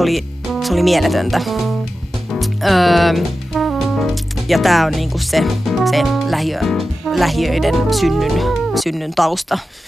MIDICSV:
0, 0, Header, 1, 5, 480
1, 0, Start_track
1, 0, Key_signature, 5, "minor"
1, 0, Tempo, 279851
1, 298, Time_signature, 4, 2, 24, 8
1, 15102, End_track
2, 0, Start_track
2, 0, Title_t, "Trombone"
2, 0, Program_c, 0, 57
2, 780, Note_on_c, 0, 59, 80
2, 1231, Note_on_c, 0, 63, 82
2, 1257, Note_off_c, 0, 59, 0
2, 2009, Note_off_c, 0, 63, 0
2, 2219, Note_on_c, 0, 59, 78
2, 2483, Note_off_c, 0, 59, 0
2, 2497, Note_on_c, 0, 57, 90
2, 3130, Note_off_c, 0, 57, 0
2, 6055, Note_on_c, 0, 63, 107
2, 6351, Note_on_c, 0, 61, 94
2, 6377, Note_off_c, 0, 63, 0
2, 7025, Note_off_c, 0, 61, 0
2, 9893, Note_on_c, 0, 66, 120
2, 10160, Note_off_c, 0, 66, 0
2, 10187, Note_on_c, 0, 61, 105
2, 10815, Note_off_c, 0, 61, 0
2, 12086, Note_on_c, 0, 63, 92
2, 12291, Note_on_c, 0, 61, 80
2, 12316, Note_off_c, 0, 63, 0
2, 12552, Note_off_c, 0, 61, 0
2, 12562, Note_on_c, 0, 58, 70
2, 12776, Note_on_c, 0, 59, 73
2, 12802, Note_off_c, 0, 58, 0
2, 12940, Note_on_c, 0, 63, 82
2, 12966, Note_off_c, 0, 59, 0
2, 13088, Note_on_c, 0, 68, 92
2, 13114, Note_off_c, 0, 63, 0
2, 13211, Note_on_c, 0, 71, 103
2, 13237, Note_off_c, 0, 68, 0
2, 13468, Note_off_c, 0, 71, 0
2, 13478, Note_on_c, 0, 69, 97
2, 13693, Note_on_c, 0, 67, 85
2, 13718, Note_off_c, 0, 69, 0
2, 13955, Note_on_c, 0, 68, 98
2, 13980, Note_off_c, 0, 67, 0
2, 14174, Note_on_c, 0, 69, 86
2, 14199, Note_off_c, 0, 68, 0
2, 14444, Note_on_c, 0, 71, 99
2, 14470, Note_off_c, 0, 69, 0
2, 14650, Note_on_c, 0, 70, 89
2, 14676, Note_off_c, 0, 71, 0
2, 14939, Note_on_c, 0, 67, 88
2, 14965, Note_off_c, 0, 70, 0
2, 15102, Note_off_c, 0, 67, 0
2, 15102, End_track
3, 0, Start_track
3, 0, Title_t, "Grand piano"
3, 0, Program_c, 1, 0
3, 1751, Note_on_c, 1, 56, 67
3, 1752, Note_on_c, 1, 52, 77
3, 1753, Note_on_c, 1, 63, 64
3, 1756, Note_on_c, 1, 59, 66
3, 1760, Note_on_c, 1, 66, 78
3, 2000, Note_off_c, 1, 56, 0
3, 2001, Note_off_c, 1, 52, 0
3, 2001, Note_off_c, 1, 63, 0
3, 2003, Note_off_c, 1, 59, 0
3, 2005, Note_off_c, 1, 66, 0
3, 3928, Note_on_c, 1, 56, 65
3, 3933, Note_on_c, 1, 51, 75
3, 3939, Note_on_c, 1, 59, 69
3, 3940, Note_on_c, 1, 58, 67
3, 3945, Note_on_c, 1, 66, 75
3, 4113, Note_off_c, 1, 56, 0
3, 4116, Note_off_c, 1, 51, 0
3, 4119, Note_off_c, 1, 59, 0
3, 4120, Note_off_c, 1, 58, 0
3, 4122, Note_off_c, 1, 66, 0
3, 4899, Note_on_c, 1, 57, 73
3, 4902, Note_on_c, 1, 55, 68
3, 4906, Note_on_c, 1, 60, 71
3, 4909, Note_on_c, 1, 51, 85
3, 4915, Note_on_c, 1, 65, 82
3, 5539, Note_off_c, 1, 57, 0
3, 5541, Note_off_c, 1, 55, 0
3, 5543, Note_off_c, 1, 60, 0
3, 5545, Note_off_c, 1, 51, 0
3, 5548, Note_off_c, 1, 65, 0
3, 6791, Note_on_c, 1, 55, 71
3, 6793, Note_on_c, 1, 51, 74
3, 6809, Note_on_c, 1, 63, 88
3, 6813, Note_on_c, 1, 61, 74
3, 6816, Note_on_c, 1, 58, 75
3, 6985, Note_off_c, 1, 55, 0
3, 6986, Note_off_c, 1, 51, 0
3, 6994, Note_off_c, 1, 63, 0
3, 6996, Note_off_c, 1, 61, 0
3, 6998, Note_off_c, 1, 58, 0
3, 7783, Note_on_c, 1, 54, 86
3, 7784, Note_on_c, 1, 56, 77
3, 7788, Note_on_c, 1, 58, 77
3, 7792, Note_on_c, 1, 59, 77
3, 7797, Note_on_c, 1, 63, 105
3, 7961, Note_off_c, 1, 54, 0
3, 7961, Note_off_c, 1, 56, 0
3, 7963, Note_off_c, 1, 58, 0
3, 7965, Note_off_c, 1, 59, 0
3, 7968, Note_off_c, 1, 63, 0
3, 9189, Note_on_c, 1, 56, 80
3, 9191, Note_on_c, 1, 54, 91
3, 9203, Note_on_c, 1, 58, 79
3, 9206, Note_on_c, 1, 63, 88
3, 9212, Note_on_c, 1, 59, 84
3, 9383, Note_off_c, 1, 56, 0
3, 9384, Note_off_c, 1, 54, 0
3, 9390, Note_off_c, 1, 58, 0
3, 9392, Note_off_c, 1, 63, 0
3, 9395, Note_off_c, 1, 59, 0
3, 9700, Note_on_c, 1, 56, 69
3, 9703, Note_on_c, 1, 59, 73
3, 9709, Note_on_c, 1, 54, 80
3, 9712, Note_on_c, 1, 63, 92
3, 9716, Note_on_c, 1, 58, 79
3, 9879, Note_off_c, 1, 56, 0
3, 9880, Note_off_c, 1, 59, 0
3, 9883, Note_off_c, 1, 54, 0
3, 9885, Note_off_c, 1, 63, 0
3, 9887, Note_off_c, 1, 58, 0
3, 11341, Note_on_c, 1, 54, 96
3, 11345, Note_on_c, 1, 56, 84
3, 11351, Note_on_c, 1, 59, 79
3, 11351, Note_on_c, 1, 63, 105
3, 11355, Note_on_c, 1, 58, 83
3, 11595, Note_off_c, 1, 54, 0
3, 11597, Note_off_c, 1, 56, 0
3, 11600, Note_off_c, 1, 59, 0
3, 11600, Note_off_c, 1, 63, 0
3, 11602, Note_off_c, 1, 58, 0
3, 13247, Note_on_c, 1, 52, 71
3, 13258, Note_on_c, 1, 56, 61
3, 13272, Note_on_c, 1, 59, 64
3, 13276, Note_on_c, 1, 61, 65
3, 13281, Note_on_c, 1, 63, 80
3, 13508, Note_off_c, 1, 52, 0
3, 13514, Note_off_c, 1, 56, 0
3, 13521, Note_off_c, 1, 59, 0
3, 13523, Note_off_c, 1, 61, 0
3, 13525, Note_off_c, 1, 63, 0
3, 14235, Note_on_c, 1, 59, 58
3, 14236, Note_on_c, 1, 52, 64
3, 14236, Note_on_c, 1, 55, 60
3, 14242, Note_on_c, 1, 66, 73
3, 14243, Note_on_c, 1, 62, 57
3, 14482, Note_off_c, 1, 59, 0
3, 14483, Note_off_c, 1, 52, 0
3, 14483, Note_off_c, 1, 55, 0
3, 14486, Note_off_c, 1, 62, 0
3, 14486, Note_off_c, 1, 66, 0
3, 14973, Note_on_c, 1, 52, 76
3, 14983, Note_on_c, 1, 58, 76
3, 14997, Note_on_c, 1, 61, 70
3, 14998, Note_on_c, 1, 57, 76
3, 15005, Note_on_c, 1, 69, 83
3, 15102, Note_off_c, 1, 52, 0
3, 15102, Note_off_c, 1, 57, 0
3, 15102, Note_off_c, 1, 58, 0
3, 15102, Note_off_c, 1, 61, 0
3, 15102, Note_off_c, 1, 69, 0
3, 15102, End_track
4, 0, Start_track
4, 0, Title_t, "Upright bass"
4, 0, Program_c, 2, 32
4, 0, Note_on_c, 2, 36, 90
4, 256, Note_off_c, 2, 36, 0
4, 267, Note_on_c, 2, 37, 95
4, 737, Note_off_c, 2, 37, 0
4, 747, Note_on_c, 2, 39, 94
4, 1215, Note_off_c, 2, 39, 0
4, 1225, Note_on_c, 2, 40, 90
4, 1696, Note_off_c, 2, 40, 0
4, 1706, Note_on_c, 2, 42, 94
4, 2188, Note_off_c, 2, 42, 0
4, 2204, Note_on_c, 2, 45, 92
4, 2672, Note_off_c, 2, 45, 0
4, 2682, Note_on_c, 2, 47, 95
4, 3157, Note_off_c, 2, 47, 0
4, 3172, Note_on_c, 2, 43, 89
4, 3329, Note_off_c, 2, 43, 0
4, 3329, Note_on_c, 2, 40, 54
4, 3468, Note_off_c, 2, 40, 0
4, 3479, Note_on_c, 2, 37, 66
4, 3638, Note_off_c, 2, 37, 0
4, 3662, Note_on_c, 2, 45, 93
4, 4114, Note_off_c, 2, 45, 0
4, 4125, Note_on_c, 2, 44, 95
4, 4589, Note_off_c, 2, 44, 0
4, 4599, Note_on_c, 2, 42, 94
4, 5076, Note_off_c, 2, 42, 0
4, 5092, Note_on_c, 2, 41, 89
4, 5549, Note_off_c, 2, 41, 0
4, 5559, Note_on_c, 2, 36, 93
4, 6008, Note_off_c, 2, 36, 0
4, 6018, Note_on_c, 2, 34, 98
4, 6505, Note_off_c, 2, 34, 0
4, 6514, Note_on_c, 2, 32, 99
4, 6984, Note_off_c, 2, 32, 0
4, 6994, Note_on_c, 2, 31, 93
4, 7461, Note_off_c, 2, 31, 0
4, 7471, Note_on_c, 2, 34, 105
4, 7924, Note_off_c, 2, 34, 0
4, 7935, Note_on_c, 2, 32, 99
4, 8415, Note_off_c, 2, 32, 0
4, 8425, Note_on_c, 2, 35, 95
4, 8908, Note_off_c, 2, 35, 0
4, 8916, Note_on_c, 2, 39, 90
4, 9370, Note_off_c, 2, 39, 0
4, 9380, Note_on_c, 2, 44, 105
4, 9865, Note_off_c, 2, 44, 0
4, 9875, Note_on_c, 2, 47, 101
4, 10352, Note_off_c, 2, 47, 0
4, 10360, Note_on_c, 2, 46, 102
4, 10812, Note_off_c, 2, 46, 0
4, 10822, Note_on_c, 2, 44, 97
4, 10996, Note_off_c, 2, 44, 0
4, 10996, Note_on_c, 2, 42, 59
4, 11150, Note_off_c, 2, 42, 0
4, 11160, Note_on_c, 2, 39, 69
4, 11318, Note_off_c, 2, 39, 0
4, 11330, Note_on_c, 2, 42, 97
4, 11800, Note_off_c, 2, 42, 0
4, 11828, Note_on_c, 2, 40, 95
4, 12289, Note_off_c, 2, 40, 0
4, 12304, Note_on_c, 2, 33, 89
4, 12767, Note_off_c, 2, 33, 0
4, 12774, Note_on_c, 2, 35, 86
4, 13243, Note_off_c, 2, 35, 0
4, 13260, Note_on_c, 2, 32, 102
4, 13725, Note_off_c, 2, 32, 0
4, 13747, Note_on_c, 2, 28, 90
4, 14209, Note_off_c, 2, 28, 0
4, 14219, Note_on_c, 2, 31, 96
4, 14670, Note_off_c, 2, 31, 0
4, 14680, Note_on_c, 2, 33, 92
4, 15102, Note_off_c, 2, 33, 0
4, 15102, End_track
5, 0, Start_track
5, 0, Title_t, "Drums"
5, 279, Note_on_c, 9, 51, 66
5, 451, Note_off_c, 9, 51, 0
5, 762, Note_on_c, 9, 44, 57
5, 762, Note_on_c, 9, 51, 83
5, 764, Note_on_c, 9, 38, 78
5, 934, Note_off_c, 9, 44, 0
5, 934, Note_off_c, 9, 51, 0
5, 935, Note_off_c, 9, 38, 0
5, 1061, Note_on_c, 9, 51, 79
5, 1232, Note_off_c, 9, 51, 0
5, 1754, Note_on_c, 9, 44, 59
5, 1754, Note_on_c, 9, 51, 79
5, 1756, Note_on_c, 9, 38, 73
5, 1926, Note_off_c, 9, 44, 0
5, 1926, Note_off_c, 9, 51, 0
5, 1928, Note_off_c, 9, 38, 0
5, 2230, Note_on_c, 9, 51, 65
5, 2401, Note_off_c, 9, 51, 0
5, 2518, Note_on_c, 9, 38, 60
5, 2690, Note_off_c, 9, 38, 0
5, 2723, Note_on_c, 9, 44, 67
5, 2723, Note_on_c, 9, 51, 78
5, 2725, Note_on_c, 9, 38, 86
5, 2895, Note_off_c, 9, 44, 0
5, 2895, Note_off_c, 9, 51, 0
5, 2896, Note_off_c, 9, 38, 0
5, 3212, Note_on_c, 9, 51, 72
5, 3384, Note_off_c, 9, 51, 0
5, 3473, Note_on_c, 9, 36, 51
5, 3645, Note_off_c, 9, 36, 0
5, 3667, Note_on_c, 9, 44, 65
5, 3667, Note_on_c, 9, 51, 72
5, 3668, Note_on_c, 9, 38, 81
5, 3838, Note_off_c, 9, 44, 0
5, 3838, Note_off_c, 9, 51, 0
5, 3840, Note_off_c, 9, 38, 0
5, 3946, Note_on_c, 9, 51, 53
5, 4117, Note_off_c, 9, 51, 0
5, 4138, Note_on_c, 9, 51, 66
5, 4310, Note_off_c, 9, 51, 0
5, 4603, Note_on_c, 9, 44, 66
5, 4603, Note_on_c, 9, 51, 80
5, 4605, Note_on_c, 9, 38, 77
5, 4775, Note_off_c, 9, 44, 0
5, 4775, Note_off_c, 9, 51, 0
5, 4777, Note_off_c, 9, 38, 0
5, 5094, Note_on_c, 9, 51, 76
5, 5265, Note_off_c, 9, 51, 0
5, 5393, Note_on_c, 9, 38, 56
5, 5564, Note_off_c, 9, 38, 0
5, 5574, Note_on_c, 9, 44, 65
5, 5574, Note_on_c, 9, 51, 76
5, 5576, Note_on_c, 9, 38, 79
5, 5745, Note_off_c, 9, 44, 0
5, 5745, Note_off_c, 9, 51, 0
5, 5747, Note_off_c, 9, 38, 0
5, 5856, Note_on_c, 9, 51, 52
5, 6027, Note_off_c, 9, 51, 0
5, 6049, Note_on_c, 9, 51, 75
5, 6221, Note_off_c, 9, 51, 0
5, 6535, Note_on_c, 9, 44, 70
5, 6535, Note_on_c, 9, 51, 84
5, 6536, Note_on_c, 9, 38, 89
5, 6699, Note_off_c, 9, 38, 0
5, 6699, Note_on_c, 9, 38, 29
5, 6706, Note_off_c, 9, 44, 0
5, 6706, Note_off_c, 9, 51, 0
5, 6854, Note_off_c, 9, 38, 0
5, 6854, Note_on_c, 9, 38, 51
5, 7013, Note_on_c, 9, 51, 71
5, 7026, Note_off_c, 9, 38, 0
5, 7185, Note_off_c, 9, 51, 0
5, 7497, Note_on_c, 9, 44, 64
5, 7497, Note_on_c, 9, 51, 86
5, 7499, Note_on_c, 9, 38, 85
5, 7669, Note_off_c, 9, 44, 0
5, 7669, Note_off_c, 9, 51, 0
5, 7671, Note_off_c, 9, 38, 0
5, 7779, Note_on_c, 9, 51, 54
5, 7780, Note_on_c, 9, 38, 48
5, 7950, Note_off_c, 9, 51, 0
5, 7952, Note_off_c, 9, 38, 0
5, 7971, Note_on_c, 9, 51, 74
5, 8143, Note_off_c, 9, 51, 0
5, 8455, Note_on_c, 9, 44, 73
5, 8455, Note_on_c, 9, 51, 89
5, 8457, Note_on_c, 9, 38, 91
5, 8627, Note_off_c, 9, 44, 0
5, 8627, Note_off_c, 9, 51, 0
5, 8628, Note_off_c, 9, 38, 0
5, 8746, Note_on_c, 9, 51, 59
5, 8918, Note_off_c, 9, 51, 0
5, 8939, Note_on_c, 9, 51, 72
5, 9110, Note_off_c, 9, 51, 0
5, 9427, Note_on_c, 9, 44, 58
5, 9427, Note_on_c, 9, 51, 80
5, 9428, Note_on_c, 9, 38, 78
5, 9598, Note_off_c, 9, 44, 0
5, 9598, Note_off_c, 9, 51, 0
5, 9600, Note_off_c, 9, 38, 0
5, 9697, Note_on_c, 9, 51, 53
5, 9699, Note_on_c, 9, 38, 71
5, 9869, Note_off_c, 9, 51, 0
5, 9871, Note_off_c, 9, 38, 0
5, 9898, Note_on_c, 9, 51, 70
5, 10070, Note_off_c, 9, 51, 0
5, 10381, Note_on_c, 9, 44, 67
5, 10381, Note_on_c, 9, 51, 86
5, 10383, Note_on_c, 9, 38, 82
5, 10553, Note_off_c, 9, 44, 0
5, 10553, Note_off_c, 9, 51, 0
5, 10554, Note_off_c, 9, 38, 0
5, 10652, Note_on_c, 9, 51, 83
5, 10824, Note_off_c, 9, 51, 0
5, 11351, Note_on_c, 9, 44, 60
5, 11352, Note_on_c, 9, 38, 57
5, 11522, Note_off_c, 9, 44, 0
5, 11524, Note_off_c, 9, 38, 0
5, 11637, Note_on_c, 9, 38, 80
5, 11809, Note_off_c, 9, 38, 0
5, 11831, Note_on_c, 9, 36, 81
5, 11843, Note_on_c, 9, 49, 77
5, 12003, Note_off_c, 9, 36, 0
5, 12014, Note_off_c, 9, 49, 0
5, 12305, Note_on_c, 9, 44, 65
5, 12305, Note_on_c, 9, 51, 81
5, 12306, Note_on_c, 9, 38, 82
5, 12476, Note_off_c, 9, 44, 0
5, 12476, Note_off_c, 9, 51, 0
5, 12478, Note_off_c, 9, 38, 0
5, 12593, Note_on_c, 9, 36, 51
5, 12595, Note_on_c, 9, 51, 50
5, 12765, Note_off_c, 9, 36, 0
5, 12767, Note_off_c, 9, 51, 0
5, 12783, Note_on_c, 9, 51, 59
5, 12954, Note_off_c, 9, 51, 0
5, 13075, Note_on_c, 9, 51, 50
5, 13247, Note_off_c, 9, 51, 0
5, 13260, Note_on_c, 9, 44, 50
5, 13260, Note_on_c, 9, 51, 67
5, 13262, Note_on_c, 9, 38, 79
5, 13431, Note_off_c, 9, 44, 0
5, 13431, Note_off_c, 9, 51, 0
5, 13433, Note_off_c, 9, 38, 0
5, 13540, Note_on_c, 9, 51, 52
5, 13711, Note_off_c, 9, 51, 0
5, 13733, Note_on_c, 9, 51, 69
5, 13896, Note_on_c, 9, 38, 32
5, 13904, Note_off_c, 9, 51, 0
5, 14055, Note_off_c, 9, 38, 0
5, 14055, Note_on_c, 9, 38, 47
5, 14224, Note_on_c, 9, 44, 63
5, 14224, Note_on_c, 9, 51, 81
5, 14226, Note_off_c, 9, 38, 0
5, 14226, Note_on_c, 9, 38, 75
5, 14396, Note_off_c, 9, 44, 0
5, 14396, Note_off_c, 9, 51, 0
5, 14398, Note_off_c, 9, 38, 0
5, 14509, Note_on_c, 9, 36, 54
5, 14680, Note_off_c, 9, 36, 0
5, 14680, Note_on_c, 9, 51, 70
5, 14852, Note_off_c, 9, 51, 0
5, 15102, End_track
0, 0, End_of_file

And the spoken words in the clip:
oli, se oli mieletöntä. Öö, ja tämä on niin kuin se, se lähiö, lähiöiden synnyn, synnyn tausta.